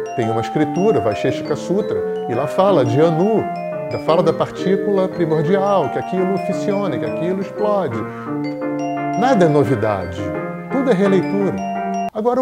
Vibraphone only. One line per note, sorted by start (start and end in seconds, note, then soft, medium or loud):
0.06 0.13 F5 medium
0.22 0.71 G5 medium
0.76 1.08 F5 medium
1.12 1.29 D#5 medium
1.29 1.46 D5 medium
1.45 1.77 C5 medium
1.81 2.16 A4 medium
2.16 2.33 F#5 medium
2.35 2.66 D#5 medium
2.86 3.03 F5 medium
3.02 3.10 G5 medium
3.20 3.53 F5 medium
3.56 3.88 D#5 medium
3.91 3.99 D5 medium
4.09 4.24 C5 medium
4.27 4.52 A#4 medium
4.54 4.60 G4 medium
4.62 4.96 A4 medium
4.97 5.14 C5 medium
5.13 5.21 A#4 medium
5.30 5.54 A4 medium
5.66 5.82 F5 medium
5.84 5.99 G5 medium
6.02 6.37 F5 medium
6.37 6.68 D#5 medium
6.71 7.03 D5 medium
7.07 7.23 D#5 medium
7.24 7.41 D5 medium
7.42 7.58 C5 medium
7.59 8.23 A#4 medium
8.44 8.77 C5 medium
8.79 9.12 F5 loud
9.14 9.46 F5 loud
9.48 9.82 D5 medium
9.84 10.00 D5 medium
10.02 10.34 C5 medium
11.23 11.55 D5 medium
11.58 11.93 F5 loud
11.94 12.09 F5 loud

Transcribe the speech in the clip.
tem uma escritura, Vaisheshika Sutra, e lá fala de Anu, da fala da partícula primordial, que aquilo funciona, que aquilo explode. Nada é novidade, tudo é releitura. Agora,